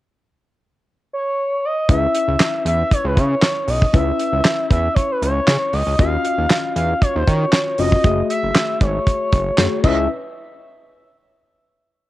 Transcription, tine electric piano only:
1.89 3.90 C#4 medium
1.89 3.90 E4 medium
1.89 3.91 B4 medium
1.89 3.91 E5 medium
3.93 5.95 C#4 medium
3.93 5.95 E4 medium
3.93 5.95 B4 medium
3.93 5.96 E5 medium
5.98 7.75 C#4 medium
5.98 7.75 F4 medium
5.98 7.75 F#4 medium
5.98 7.76 D#5 medium
7.79 8.04 C#4 medium
7.79 8.04 F4 soft
7.79 8.03 F#4 soft
7.79 8.05 D#5 medium
8.04 9.55 A3 medium
8.04 9.55 F#4 medium
8.04 9.56 G#4 medium
8.04 9.56 E5 medium
9.58 9.84 A3 medium
9.58 9.84 F#4 medium
9.58 9.84 G#4 medium
9.58 9.84 C#5 medium
9.84 10.08 C#4 medium
9.84 10.08 E4 medium
9.84 10.08 B4 medium
9.84 10.08 D#5 medium

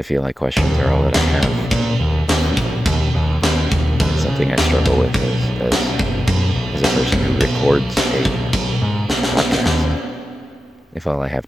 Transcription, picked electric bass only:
0.57 0.79 D#2 medium
0.85 1.08 D#2 medium
1.14 1.36 D#2 medium
1.43 1.65 A#1 loud
1.71 1.93 A#2 loud
2.00 2.22 D#2 medium
2.28 2.50 D#2 medium
2.57 2.79 A#1 medium
2.86 3.08 D#2 medium
3.15 3.37 D#2 medium
3.42 3.65 D#2 loud
3.72 3.94 D#2 medium
4.00 4.22 D#2 loud
4.28 4.50 C#3 medium
4.57 5.02 D#2 loud
5.14 5.36 B1 medium
5.42 5.64 B1 medium
5.71 5.93 B1 medium
5.99 6.21 F#1 medium
6.27 6.49 F#2 medium
6.55 6.78 B1 loud
6.83 7.06 B1 medium
7.12 7.34 F#1 medium
7.41 7.63 B1 medium
7.69 7.91 B1 medium
7.97 8.19 B1 medium
8.25 8.47 B1 loud
8.53 8.75 B1 medium
8.82 9.04 G#2 medium
9.09 9.53 B1 medium
9.66 9.92 D#2 medium

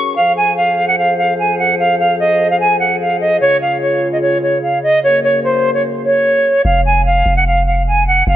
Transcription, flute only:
0.00 0.13 C#6 medium
0.16 0.32 F5 loud
0.37 0.53 G#5 medium
0.57 0.85 F5 medium
0.87 0.95 F#5 medium
0.98 1.14 F5 medium
1.17 1.34 F5 medium
1.39 1.55 G#5 medium
1.58 1.75 F#5 medium
1.79 1.95 F5 loud
1.99 2.15 F5 medium
2.19 2.48 D#5 medium
2.50 2.58 F5 medium
2.60 2.76 G#5 medium
2.79 2.96 F#5 medium
3.00 3.17 F5 medium
3.21 3.37 D#5 medium
3.40 3.57 C#5 loud
3.61 3.77 F5 medium
3.81 4.10 C#5 medium
4.12 4.20 D#5 medium
4.21 4.38 C#5 medium
4.42 4.58 C#5 medium
4.63 4.79 F5 medium
4.83 4.99 D#5 loud
5.03 5.19 C#5 loud
5.24 5.40 C#5 medium
5.44 5.72 C5 medium
5.74 5.82 C#5 medium
6.05 6.62 C#5 medium
6.64 6.81 F5 loud
6.86 7.02 G#5 medium
7.06 7.34 F5 medium
7.36 7.44 F#5 medium
7.46 7.62 F5 medium
7.66 7.82 F5 medium
7.87 8.03 G#5 medium
8.07 8.23 F#5 medium
8.27 8.36 F5 loud

